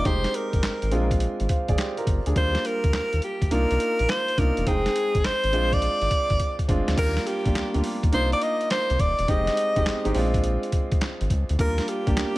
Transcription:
0.04 F1 G#3 C4 D#4 G4 C5, kick, closed hi-hat
0.24 snare, closed hi-hat
0.34 A#4, closed hi-hat
0.53 G1, kick, closed hi-hat
0.63 G#1, snare, clap, closed hi-hat
0.82 G#1, closed hi-hat
0.91 A#1 G#3 C4 D4 F4, closed hi-hat
1.11 kick, closed hi-hat
1.20 closed hi-hat
1.40 G#1, closed hi-hat
1.49 C5 F5, kick, closed hi-hat
1.68 G#1 G#4 D5, kick, closed hi-hat
1.78 G4 C5, snare, clap, closed hi-hat
1.97 F4 A#4, closed hi-hat
2.07 G1, kick, closed hi-hat
2.26 D2 D4 G#4, closed hi-hat
2.36 D#2 G3 A#3 D4 F4 C5, kick, closed hi-hat
2.55 snare, closed hi-hat
2.65 A#4, closed hi-hat
2.84 D2, kick, closed hi-hat
2.93 D#2, snare, clap, closed hi-hat
3.13 D#2, closed hi-hat
3.22 G4, closed hi-hat
3.42 D2, kick, closed hi-hat
3.51 C2 A#3 D4 D#4 F4 A#4, closed hi-hat
3.71 C2, closed hi-hat
3.80 closed hi-hat
3.99 A#1, closed hi-hat
4.09 C5, snare, clap, closed hi-hat
4.28 closed hi-hat
4.37 C2 A#3 D4 D#4 F4 A#4, kick, closed hi-hat
4.57 E1, closed hi-hat
4.66 F1 G#3 C4 D#4 G#4 G5, kick, closed hi-hat
4.86 snare, closed hi-hat
4.96 closed hi-hat
5.15 G1, kick, closed hi-hat
5.24 G#1 C5, snare, clap, closed hi-hat
5.44 G#1, closed hi-hat
5.53 A#1 G#3 C4 D4 F4, closed hi-hat
5.72 D5, kick, closed hi-hat
5.82 closed hi-hat
6.02 G#1, closed hi-hat
6.11 kick, closed hi-hat
6.30 G#1, kick, closed hi-hat
6.40 kick, closed hi-hat
6.59 kick, closed hi-hat
6.68 G1 G#3 C4 D4 F4, kick, closed hi-hat
6.88 D2, snare, closed hi-hat
6.97 D#2 G3 A#3 D4 F4 A#4, kick, closed hi-hat, crash
7.17 snare, closed hi-hat
7.27 G4, closed hi-hat
7.45 A#1 G3 A#3 D4 F4, kick, closed hi-hat
7.55 D2, snare, clap, closed hi-hat
7.74 D2 G3 A#3 D4 F4, closed hi-hat
7.84 open hi-hat
8.03 D#2, kick, closed hi-hat
8.12 C2 A#3 D4 D#4 F4 C5, closed hi-hat
8.32 D5, closed hi-hat
8.42 D#5, closed hi-hat
8.61 closed hi-hat
8.70 C5, snare, clap, closed hi-hat
8.90 C2, closed hi-hat
8.99 D#1 D5, kick, closed hi-hat
9.19 E1, closed hi-hat
9.28 F1 G#3 C4 D#4 G4 D#5, kick, closed hi-hat
9.47 snare, closed hi-hat
9.57 closed hi-hat
9.76 F1 G#3 C4 D#4 G4, kick, closed hi-hat
9.86 G#1, snare, clap, closed hi-hat
10.05 G#1 G#3 C4 D#4 G4, closed hi-hat
10.14 A#1 G#3 C4 D4 F4, open hi-hat
10.34 kick, closed hi-hat
10.44 closed hi-hat
10.63 closed hi-hat
10.72 kick, closed hi-hat
10.92 kick, closed hi-hat
11.01 snare, clap, closed hi-hat
11.21 G#1, closed hi-hat
11.30 C#2, kick, closed hi-hat
11.49 D2, closed hi-hat
11.59 D#2 G3 A#3 D4 F4 A#4, kick, closed hi-hat
11.78 snare, closed hi-hat
11.88 G4, closed hi-hat
12.07 A#1 G3 A#3 D4 G4, kick, closed hi-hat
12.17 D2, snare, clap, closed hi-hat

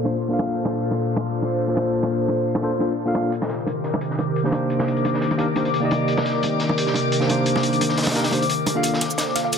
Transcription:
Already playing: A#2 D4 F4 A4 C5
0.03 A#3 D4 F4 A4 C5, high bongo
0.29 A#3 D4 F4 A4
0.33 F5
0.39 high bongo
0.65 high bongo
0.91 high bongo
1.16 high bongo
1.42 high bongo
1.68 A#3 D4 F4 A4 C5
1.74 A#3 D4 F4 A4, high bongo
1.79 C5
2.03 high bongo
2.28 high bongo
2.55 high bongo
2.62 A#3 D4 F4 A4 C5
2.79 A#3 D4 F4 A4 C5, high bongo
3.06 A#3 D4 F4 A4 F5
3.15 high bongo
3.32 C3 D#3 G4 A#4 D6, closed hi-hat
3.42 snare, high bongo
3.49 snare, closed hi-hat
3.67 closed hi-hat, high bongo
3.84 snare, closed hi-hat
3.94 high bongo
4.01 closed hi-hat
4.11 snare
4.19 closed hi-hat, high bongo
4.36 closed hi-hat
4.43 A#3 D4 D#4 G4 C5, snare
4.50 A#3 D4 D#4 G4, closed hi-hat, high bongo
4.55 C5
4.70 closed hi-hat
4.79 snare, high bongo
4.88 closed hi-hat
4.97 closed hi-hat
5.05 closed hi-hat, high bongo
5.14 snare
5.22 snare, closed hi-hat
5.30 closed hi-hat, high bongo
5.38 A#3 D4 D#4 G4 A#4, closed hi-hat
5.55 A#3 D4 D#4 G4 C5, closed hi-hat, high bongo
5.65 closed hi-hat
5.74 closed hi-hat
5.80 A#3 D#4 G4 D5
5.85 D#5
5.91 closed hi-hat, high bongo
6.08 closed hi-hat
6.17 snare, high bongo
6.25 snare, closed hi-hat
6.43 closed hi-hat, high bongo
6.60 snare, closed hi-hat
6.69 high bongo
6.78 closed hi-hat
6.87 snare
6.94 closed hi-hat, high bongo
7.12 closed hi-hat
7.20 A#3 D4 D#4 G4 C5, snare
7.26 A#3 D4 D#4 G4, closed hi-hat, high bongo
7.31 C5
7.46 closed hi-hat
7.56 snare, high bongo
7.63 closed hi-hat
7.73 closed hi-hat
7.81 closed hi-hat, high bongo
7.89 snare
7.97 snare, closed hi-hat
8.03 snare, closed hi-hat
8.07 snare, closed hi-hat, high bongo
8.11 A#3 D4 D#4, snare, closed hi-hat
8.15 G4 A#4, snare, closed hi-hat
8.24 snare, closed hi-hat
8.31 A#3 D4 D#4 G4 C5, closed hi-hat, high bongo
8.42 closed hi-hat
8.50 closed hi-hat
8.66 closed hi-hat, high bongo
8.74 A#3 D4 F4 A4 F5
8.83 A#3 F4 A4 C5 D6, closed hi-hat, shaker
8.94 snare
9.01 snare, closed hi-hat, shaker
9.10 shaker
9.18 snare, closed hi-hat, shaker
9.35 F5, snare, closed hi-hat
9.45 F5
9.53 closed hi-hat, shaker

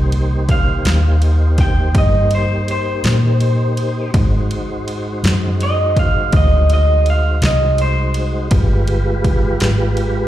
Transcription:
Already playing: C2 A#3 D#4 G4 C5
0.12 ride
0.49 F5, kick, ride
0.85 D#2, snare, ride
1.22 ride
1.58 G5, kick, snare, ride
1.95 G2 D#5, kick, ride
2.31 ride
2.35 C5
2.68 C5, ride
3.04 A#2, snare, ride
3.40 ride
3.77 ride
4.14 G#2 G#3 D#4 F#4 C5, kick, ride
4.51 ride
4.88 ride
5.24 F#2, snare, ride
5.61 D#5, ride
5.96 F5, kick, ride
6.32 D2, kick, ride
6.37 D#5
6.70 D#5, ride
7.06 ride
7.10 F5
7.42 C2 D#5, snare, ride
7.78 C5, ride
8.14 ride
8.51 G1 G#3 F4 G4 B4, kick, ride
8.87 ride
9.24 kick, ride
9.60 G#1, snare, ride
9.97 ride

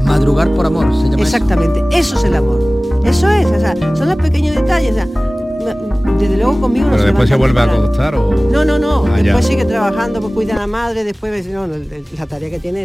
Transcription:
Already playing: D#5
0.06 G#1 G#3 C4 D#4
0.10 G4
0.42 G#3 C4 D#4
0.46 A#4
0.80 B1 A3 C#4 D#4
0.84 F#4
1.41 G#1
1.53 A#1 G#3 C4 D4 D5
1.58 F4
2.16 G#1 A#4
2.28 A#1 G#3 C4 D4 G4
2.91 C2
3.04 D#2 G3 A#3 D4
3.08 F4
3.42 G3 A#3 D4 F4 C5
3.82 D#3 D5
4.19 D#2
4.55 G#1 A#3 C4 D#4 C5
4.59 F4
5.15 F1 D#5
5.91 G1
6.04 G#1 G#3 C4 D#4
6.08 G4
6.43 G#3 C4 D#4
6.47 F4
6.77 A3 C#4 D#4
6.82 B1 F4
6.88 F#4
7.41 G#1
7.55 A#1 G#3 C4 D4 D5
7.59 F4
8.16 G#1 A#4
8.29 A#1 G#3 C4 D4 G4
8.90 C2
9.03 D#2 G3 A#3 D4
9.07 F4
9.40 G3 A#3 D4
9.44 F4 C5
9.50 G4
9.82 D5
10.52 A#3 C4

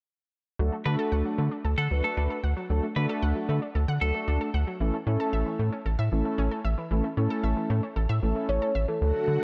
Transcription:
0.59 D2 F#3 A3 D4 F#4 A4
0.72 A3
0.86 D3 A3 D4 F#4 A4 B4
0.99 A4
1.12 D2 F#5
1.25 F#3
1.38 D3 A3
1.51 D4
1.65 D2 A4
1.78 D3 A4 F#5
1.91 D2 F#3 A3 D4 F#4 B4
2.04 A3 A4
2.17 D2 D4
2.30 A4
2.44 D2 F#5
2.57 F#3
2.70 D2 F#3 A3 D4 F#4 A4
2.83 A3
2.96 D3 A3 D4 F#4 A4 B4
3.09 A4
3.22 D2 F#5
3.36 F#3
3.49 D3 A3
3.62 D4
3.75 D2 A4
3.88 D3 F#5
4.01 D2 F#3 A3 D4 F#4 A4
4.15 A3
4.28 D2 D4
4.41 A4
4.54 D2 F#5
4.67 F#3
4.80 A1 E3 A3 C#4 E4 A4
4.94 A3
5.07 A2 A3 C#4 E4 A4
5.20 A4
5.33 A1 E5
5.46 E3
5.59 A2 A3
5.73 C#4
5.86 A1 A4
5.99 A2 E5
6.12 A1 E3 A3 C#4 E4 A4
6.25 A3
6.38 A1 C#4
6.51 A4
6.65 A1 E5
6.78 E3
6.91 A1 E3 A3 C#4 E4 A4
7.04 A3
7.17 A2 A3 C#4 E4 A4
7.30 A4
7.44 A1 E5
7.57 E3
7.70 A2 A3
7.83 C#4
7.96 A1 A4
8.09 A2 E5
8.23 A1 E3 A3 C#4 E4 A4
8.36 A3
8.49 A1 C#4 C#5
8.62 A4
8.75 A1 E5
8.88 E3 A4
9.01 D2 D3 F#3 A3 F#4 A4
9.28 D3

